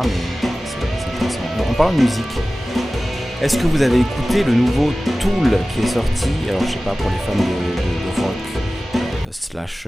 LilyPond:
<<
  \new Staff \with { instrumentName = "Analog synth lead" } { \time 4/4 \key e \minor \tempo 4 = 155 r4. d''8 e''4 d''8 e''8 | d''8 b'8 g'2~ g'8 r8 | r2 a'8 d'8 e'8 a'8 | b'8 e'8 a'8 fis'4 r4. |
r2 a'8 d'8 e'8 a'8 | b'8 e'8 a'8 e'4 r8 b''8 ais''8 | }
  \new Staff \with { instrumentName = "Distorted electric guitar" } { \time 4/4 \key e \minor <e b e' g'>8 <e b e' g'>8 <e b e' g'>8 <e b e' g'>8 <e b e' g'>8 <e b e' g'>8 <e b e' g'>8 <e b e' g'>8 | <e b e' g'>8 <e b e' g'>8 <e b e' g'>8 <e b e' g'>8 <e b e' g'>8 <e b e' g'>8 <e b e' g'>8 <b, fis b d' fis'>8 | <b, fis b d' fis'>8 <b, fis b d' fis'>8 <b, fis b d' fis'>8 <b, fis b d' fis'>8 <b, fis b d' fis'>8 <b, fis b d' fis'>8 <b, fis b d' fis'>8 <b, fis b d' fis'>8 | <b, fis b d' fis'>8 <b, fis b d' fis'>8 <b, fis b d' fis'>8 <b, fis b d' fis'>8 <b, fis b d' fis'>8 <b, fis b d' fis'>8 <b, fis b d' fis'>8 <b, fis b d' fis'>8 |
<e b e' g'>8 <e b e' g'>8 <e b e' g'>8 <e b e' g'>8 <e b e' g'>8 <e b e' g'>8 <e b e' g'>8 <e b e' g'>8 | <e b e' g'>8 <e b e' g'>8 <e b e' g'>8 <e b e' g'>8 <e b e' g'>8 <e b e' g'>8 <e b e' g'>8 <b, fis b d' fis'>8 | }
  \new Staff \with { instrumentName = "Picked electric bass" } { \clef bass \time 4/4 \key e \minor e,,8 e,,8 b,,8 d,8 e,,4 e,,8 e,8 | e,,8 e,,8 b,,8 d,8 e,,4 cis,8 b,,8 | b,,8 b,,8 fis,8 a,8 b,,4 b,,8 b,8 | b,,8 b,,8 fis,8 a,8 b,,4 b,,8 b,8 |
e,,8 e,,8 b,,8 d,8 e,,4 e,,8 e,8 | e,,8 e,,8 b,,8 d,8 e,,4 e,,8 b,,8 | }
  \new DrumStaff \with { instrumentName = "Drums" } \drummode { \time 4/4 <cymc bd>4 <cymc sn>4 <cymc bd>16 sn8 sn16 <cymc sn>4 | <cymc bd>4 <cymc sn>4 <cymc bd>8. sn16 <cymc sn>8 <cymc bd>8 | cymc4 <cymc sn>4 <cymc bd>8. sn16 <cymc sn>4 | <cymc bd>4 <cymc sn>4 <cymc bd>8. sn16 <cymc sn>8 bd8 |
<cymc bd>4 <cymc sn>4 <cymc bd>8. sn16 <cymc sn>4 | <cymc bd>4 <cymc sn>4 <cymc bd>4 <cymc sn>8 bd8 | }
>>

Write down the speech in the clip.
Mais bon, c'est intéressant. en parlant de musique, est-ce que vous avez écouté le nouveau Tool qui est sorti? Alors, je sais pas, pour les fans de, de, rock, euh, slash